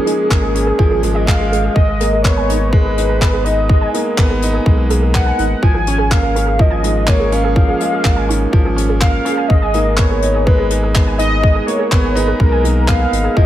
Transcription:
Already playing: F3 G#3 A#3 C#4 G#4
0.06 G#3 D#4, closed hi-hat
0.30 G#1 A#3, kick, clap
0.42 G#4
0.55 C#4, closed hi-hat
0.67 G#4
0.78 G#1 F3 G#4, kick
0.91 G#4
1.02 G#1 G#3 G#4, closed hi-hat
1.15 D#5
1.25 G#3 F5, kick, clap
1.40 G#4
1.52 G#3 G#4, closed hi-hat
1.64 G#4
1.74 G#1 G#3 G#4 D#5, kick
1.88 G#4
2.00 A#3 G#4, closed hi-hat
2.12 G#4
2.22 B3 C#5, kick, clap
2.36 G#5
2.49 D#4, closed hi-hat
2.71 G#3 B4, kick
2.85 G#4
2.98 D#4, closed hi-hat
3.09 G#4
3.21 B3 G#4, kick, clap
3.33 G#4
3.44 D#4 G#4 D#5, closed hi-hat
3.57 G#4
3.69 G#3, kick
3.81 G#5
3.94 A#3 D#4, closed hi-hat
4.18 G#1 B3, kick, clap
4.30 G#4
4.42 D#4, closed hi-hat
4.53 G#4
4.66 B1 G#3 G#4, kick
4.77 G#4
4.90 A#3 G#4, closed hi-hat
5.02 G#4
5.14 B3 F#5, kick, clap
5.26 G#5
5.39 G#1 D#4, closed hi-hat
5.63 G#1 F3 G#5, kick
5.74 G#4
5.87 C#4, closed hi-hat
5.98 G#4
6.11 A#3 F5, kick, clap
6.23 G#4
6.35 C#4 G#4, closed hi-hat
6.46 G#4
6.59 F3 D#5, kick
6.71 G#5
6.83 G#3 D#4, closed hi-hat
7.07 A#3 C#5, kick, clap
7.19 G#4
7.32 C#4 F5, closed hi-hat
7.44 G#4
7.56 F3 G#4, kick
7.68 G#4
7.80 G#3 G#4, closed hi-hat
7.93 G#4
8.05 G#1 A#3, kick, clap
8.16 G#5
8.29 C#4 D#4, closed hi-hat
8.53 G#1 F3, kick
8.65 G#4
8.76 C#4, closed hi-hat
8.89 G#4
9.01 A#3 G#4 F5, kick, clap
9.25 C#4 G#4, closed hi-hat
9.37 G#5
9.48 G#1 G#3 D#5, kick
9.62 G#5
9.74 A#3 D#4, closed hi-hat
9.96 B3 C#5, kick, clap
10.10 G#4
10.22 D#4, closed hi-hat
10.34 G#4
10.45 G#3 G#4 B4, kick
10.58 G#4
10.70 D#4 G#4, closed hi-hat
10.83 G#4
10.94 B3, kick, clap
11.07 G#5
11.18 D#4 D#5, closed hi-hat
11.43 G#3, kick
11.55 G#4
11.66 A#3 C#5, closed hi-hat
11.79 G#4
11.91 G#1 B3 G#4, kick, clap
12.03 G#4
12.15 D#4 G#4 B4, closed hi-hat
12.28 G#4
12.40 B1 G#3 A#4, kick
12.52 G#5
12.64 A#3 D#4, closed hi-hat
12.88 B3 F5, kick, clap
13.00 G#4
13.12 G#1 D#4, closed hi-hat
13.24 G#4
13.36 G#1 F3 G#4 D#5, kick

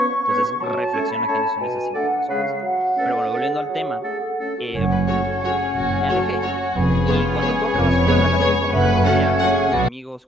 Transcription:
Already playing: C#6
0.28 B3 C#4 B4 C#5
0.60 F#3 A5
0.93 A3 C#4 A4 C#5
1.10 B5
1.26 A3 C#4 A4 C#5 A5
1.59 B2 G#5
1.93 A3 D4 A4 D5 F#5
2.28 C#3 G#3 C#4 G#4 B4 F5
2.63 F#3 F#5
2.97 A3 C#4 A4 B4
3.16 A4
3.34 A3 C#4 A4
3.52 G#4
3.69 F#3
3.85 F#4
4.02 A3 C#4 G#4 A4
4.21 A4
4.40 A3 C#4 A4
4.57 F#4
4.73 F#1 F#2 C#4 C#5 F#5
4.91 B4
5.08 F#3 A3 C#4 F#4 A4 C#5
5.43 F#3 A3 C#4 F#4 G#4 C#5
5.76 F#1 F#2 F#4
5.93 G#4
6.09 F#3 A3 C#4 F#4 A4 C#5
6.43 F#3 A3 C#4 F#4 C#5
6.75 F1 F2 B3 C#4 G#4 C#5 G#5
7.08 G#3 B3 F4 G#4 C#5
7.42 G#3 B3 G#4 C#5
7.75 F1 F2 C#5
8.07 G#3 B3 G#4 C#5
8.40 G#3 B3 G#4 C#5
8.72 F#1 F#2 A3 C#4 B4 C#5 F#5
9.05 F#3 C#4 F#4 A4 F#5
9.40 F#3 C#4 F#4 G#4 F#5
9.73 B1 B2 B3 F#4 D5

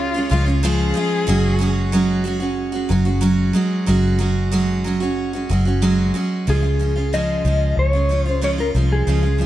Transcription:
Already playing: C#2 G#3 C#4 F4 C#5
0.00 F4
0.14 G#3 C#4 F4
0.29 C#2 F3 G#3 C#4 F4
0.46 G#3 C#4 F4
0.63 C#3 F3 G#3 C#4 F4 G#4
0.94 F3 G#3 C#4 F4
1.27 F#1 F#3 G#3 C#4 F#4
1.59 F#3 G#3 C#4 F#4
1.92 F#3 G#3 C#4 F#4
2.24 F#3 G#3 C#4 F#4
2.40 G#3 C#4 F#4
2.72 G#3 C#4 F#4
2.89 F#1 F#3 G#3 C#4 F#4
3.05 G#3 C#4 F#4
3.21 F#3 G#3 C#4 F#4
3.53 F#3 G#3 C#4 F#4
3.86 F#1 F#3 G#3 C#4 F#4
4.19 F#3 G#3 C#4 F#4
4.52 F#3 G#3 C#4 F#4
4.84 F#3 G#3 C#4 F#4
5.00 G#3 C#4 F#4
5.33 G#3 C#4 F#4
5.49 F#1 F#3 G#3 C#4 F#4
5.65 G#3 C#4 F#4
5.82 F#3 G#3 C#4 F#4
6.14 F#3 G#3 C#4 F#4
6.47 C#2 C#3 F3 G#3 C#4 F4 G#4
6.62 G#3 C#4 F4
6.79 F3 G#3 C#4 F4
6.96 G#3 C#4 F4
7.13 C#3 F3 G#3 C#4 F4 D#5
7.45 C#2 F3 G#3 C#4 F4
7.77 C#2 C#5
7.93 G#3 C#4 F4
8.09 F3 G#3 C#4 F4
8.25 G#3 C#4 F4 C5
8.41 C#3 F3 G#3 C#4 F4 C#5
8.58 G#3 C#4 F4 A#4
8.75 C2 F3 G#3 C#4 F4
8.92 G#4
9.07 C#2 C#3 F3 G#3 C#4 F4
9.23 G#3 C#4 F4
9.38 F3 G#3 C#4 F4

